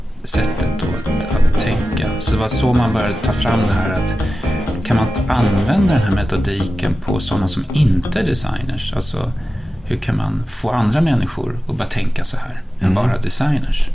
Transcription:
0.33 F1 D#3 G#3 A#3 C4 D#4 G#4, kick, snare, closed hi-hat, shekere
0.50 snare
0.57 D#2 C3 D#3 G#3 C4, kick, closed hi-hat, shekere
0.72 high conga
0.82 F2 D#3 A#3 D#4 F4, closed hi-hat, shekere
0.97 closed hi-hat
1.06 D#2 D#3 F3 G#3 C4, closed hi-hat, high conga, shekere
1.20 G#3 C4, muted fingered electric bass stroke, closed hi-hat
1.30 F1 C3 A#3 D#4 G#4, kick, closed hi-hat, shekere
1.44 kick, closed hi-hat
1.54 D3 D#3 G#3 C4, snare, closed hi-hat, high conga, shekere
1.70 snare, closed hi-hat
1.78 A#3 D#4 G#4, closed hi-hat, high conga, shekere
1.92 D#2 C3, closed hi-hat
2.02 F1 D#3 G#3 C4, closed hi-hat, shekere
2.18 closed hi-hat
2.27 C2 D#3 A#3 D#4 F4, kick, closed hi-hat, shekere
2.41 closed hi-hat
2.51 C2 C3 D#3 G#3 C4, kick, closed hi-hat, shekere
2.64 closed hi-hat, high conga
2.75 F2 D#3 A#3 D#4 G#4, closed hi-hat, shekere
2.89 closed hi-hat, high conga
2.99 F1 D#3 F3 G#3 C4 D5, open hi-hat, high conga, shekere
3.12 muted fingered electric bass stroke, snare, closed hi-hat
3.22 F1 C3 A#3 D#4 G#4 D#5, kick, closed hi-hat, shekere
3.37 kick, high conga
3.47 F2 D3 D#3 G#3 C4, snare, closed hi-hat, high conga, shekere
3.62 snare, closed hi-hat
3.70 A#3 D#4 F4 F5, kick, snare, closed hi-hat, high conga, shekere
3.86 C3
3.95 G#1 D#3 G#3 C4 G#5, closed hi-hat, shekere
4.09 closed hi-hat, high conga
4.20 F1 D#3, kick, snare, closed hi-hat, shekere
4.43 D#2 C3 D#3 G#3 C4, kick, snare, closed hi-hat, shekere
4.58 snare, high conga
4.68 F2 D#3, closed hi-hat, shekere
4.82 closed hi-hat, high conga
4.91 D#2 D#3 F3 G#3 C4, closed hi-hat, high conga, shekere
5.05 G#3 C4, muted fingered electric bass stroke, closed hi-hat
5.16 F1 C3, kick, closed hi-hat, shekere
5.30 kick, snare, closed hi-hat, high conga
5.39 D3 D#3 G#3 C4, snare, closed hi-hat, high conga, shekere
5.55 snare, closed hi-hat
5.64 closed hi-hat, high conga, shekere
5.77 D#2 C3, snare, closed hi-hat
5.87 F1 D#3 G#3 C4, closed hi-hat, shekere
6.03 closed hi-hat
6.12 C2 D#3
6.35 C2 C3
6.60 F2 D#3
6.84 F1 F3
6.98 muted fingered electric bass stroke
7.08 F1 C3
7.32 F2 D3
7.70 C3
7.80 G#1
8.04 F1 F3

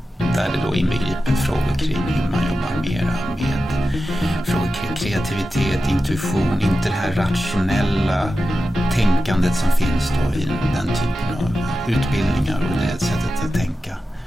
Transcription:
0.20 A#1 F3 G#3 C#4 F4
0.35 C#4 F4
0.48 G#3 C#4 F4
0.61 D#3, muted fingered electric bass stroke
0.73 A#1 F3
0.88 F3 C#4 F4
1.00 G#3 F4
1.17 muted fingered electric bass stroke
1.26 C#2 C3 D#3 G#3 C4, muted clean electric guitar stroke
1.41 C4 F4, muted clean electric guitar stroke
1.54 C#2 D#3 G#3 C4 F4
1.81 D#3
1.94 F3 G#3 C4 F4
2.07 C#2 D#3 C4 F4, muted clean electric guitar stroke
2.33 A#1 F3 G#3 C#4 F4
2.49 C#4 F4
2.60 G#3 C#4 F4
2.75 D#3, muted fingered electric bass stroke
2.87 A#1 F3
3.01 F3 C#4 F4
3.14 G#3 C#4 F4
3.30 muted fingered electric bass stroke
3.40 C#2 C3 D#3 G#3 C4 F4
3.55 G#3 C4 F4
3.68 C#2 D#3 G#3 C4 F4
3.94 D#3
4.08 F3 G#3 C4 F4
4.21 F2 D#3 G#3 C4 F4
4.48 A#1 F3 G#3 C#4 F4
4.62 C#4 F4
4.75 G#3 C#4 F4
4.89 D#3, muted fingered electric bass stroke
5.01 A#1 F3
5.15 F3 C#4 F4
5.29 G#3 F4
5.43 muted fingered electric bass stroke
5.55 C#2 C3 D#3 G#3 F4, muted clean electric guitar stroke
5.69 G#3 C4 F4
5.81 C#2 D#3 G#3 C4 F4
6.09 D#3
6.23 F3 G#3 C4
6.36 C2 D#3 G#3 C4 F4
6.62 A#1 F3 G#3 C#4 F4
6.77 C#4 F4
6.90 G#3 C#4, muted clean electric guitar stroke
7.04 D#3, muted fingered electric bass stroke
7.15 A#1 F3
7.30 F3 C#4 F4
7.43 G#3 C#4 F4
7.58 muted fingered electric bass stroke
7.70 C#2 C3 D#3 G#3 C4 F4
7.84 C4 F4
7.96 C#2 D#3 G#3 C4 F4
8.23 G#1 D#3
8.37 F3 G#3 C4 F4
8.49 A#1 D#3 G#3 C4 F4
8.75 A#1 F3 G#3 C#4 F4
8.89 C#4 F4
9.01 G#3 C#4 F4
9.17 D#3, muted fingered electric bass stroke
9.28 A#1 F3
9.43 F3 C#4 F4
9.55 G#3 C#4 F4
9.72 muted fingered electric bass stroke
9.81 C#2 C#3 G#3 C4 F4, muted clean electric guitar stroke
9.95 G#3 C4 F4
10.09 C#2 D#3 G#3 C4 F4
10.35 D#3
10.49 F3 G#3 C4 F4
10.61 C#2 D#3 G#3 C4 F4
10.88 A#1 F3 G#3 C#4 F4
11.01 C#4 F4
11.14 G#3 C#4 F4
11.29 D#3, muted fingered electric bass stroke
11.40 A#1 F3
11.55 F3 C#4 F4
11.68 G#3 C#4 F4
11.83 muted fingered electric bass stroke
11.93 C#2 C3 D#3 G#3 C4 F4
12.08 G#3 C4 F4
12.20 C#2 D#3 G#3 C4 F4
12.48 D#3
12.61 F3 G#3 C4 F4
12.73 C#2 D#3 G#3 C4 F4
13.02 A#1 F3 G#3 C#4 F4
13.16 C#4 F4
13.28 G#3 C#4, muted clean electric guitar stroke
13.42 D#3, muted fingered electric bass stroke
13.54 A#1 F3

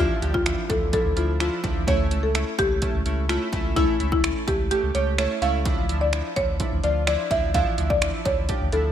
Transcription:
Already playing: downlifter
0.00 F3 D4 E4 F4
0.22 D2 F3 D4 G4, closed hi-hat
0.34 F4, kick
0.45 F3 D4 E4, finger snap, closed hi-hat
0.69 D2 F3 D4 E4 A4, kick, closed hi-hat
0.92 F3 D4 E4 A4, kick, closed hi-hat
1.05 D2
1.16 D2 F3 D4 E4 F4, closed hi-hat
1.40 F3 D4 E4 F4, finger snap, closed hi-hat
1.63 D2 F3 D4 E4, kick, closed hi-hat
1.87 A3 C#4 E4 C#5, kick, closed hi-hat
2.11 C#2 A3 C#4 E4, closed hi-hat
2.23 A4
2.35 A3 C#4 E4, finger snap, closed hi-hat
2.58 C#2 A3 C#4 E4 G4, kick, closed hi-hat
2.82 A3 C#4 E4, kick, closed hi-hat
2.94 C#2
3.05 C#2 A3 C#4 E4, closed hi-hat
3.29 A3 C#4 E4 F4, finger snap, closed hi-hat
3.53 C#2 A3 C#4 E4, kick, closed hi-hat
3.76 A3 C#4 E4, kick, closed hi-hat
4.00 C#2 A3 C#4 E4, closed hi-hat
4.12 E4, kick
4.23 A3 C#4 E4, finger snap, closed hi-hat
4.47 C#2 A3 C#4 E4 G4, kick, closed hi-hat
4.71 A3 C#4 G4, closed hi-hat
4.83 C#2
4.95 C#2 A3 C#4 G4 C#5, closed hi-hat
5.18 A3 C#4 E4 C#5, finger snap, closed hi-hat
5.42 C#2 A3 C#4 E4 F5, closed hi-hat
5.65 F3 D4 E4, kick, closed hi-hat
5.89 D2 F3 D4 E4, closed hi-hat
6.01 D5
6.13 F3 D4 E4, finger snap, closed hi-hat
6.36 D2 F3 D4 E4 C#5, kick, closed hi-hat
6.60 F3 D4 E4, kick, closed hi-hat
6.72 D2
6.83 D2 F3 D4 F4 D5, closed hi-hat
7.07 F3 D4 E4 D5, finger snap, closed hi-hat
7.30 D2 F3 D4 E4 E5, kick, closed hi-hat
7.54 F3 D4 E4 F5, kick, closed hi-hat
7.78 D2 F3 D4 E4, closed hi-hat
7.90 D5, kick
8.01 F3 D4 E4, finger snap, closed hi-hat
8.25 D2 F3 D4 E4 C#5, kick, closed hi-hat
8.48 F3 D4 G4, kick, closed hi-hat
8.61 D2
8.72 D2 F3 D4 E4 A4, closed hi-hat

